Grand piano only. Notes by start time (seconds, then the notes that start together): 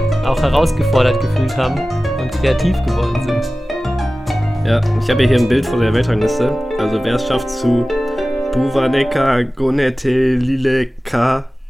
0.09 D#4
0.37 D#4
0.93 F4
1.21 D#4
1.77 F4
2.04 D#4
2.33 D#4
2.87 F4
3.15 D#4
3.72 F4
4.00 D#4
4.27 D#4
4.83 F4
5.11 D#4
5.66 F4
5.94 D#4
6.22 D4
6.78 E4
7.07 D4
7.62 E4
7.90 D4
8.18 D4
8.73 E4
9.01 D4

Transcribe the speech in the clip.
auch herausgefordert gefühlt haben und kreativ geworden sind. Ja, ich habe hier ein Bild von der Weltrangliste. Also wer es schafft zu Buvaneka Gonete Lileka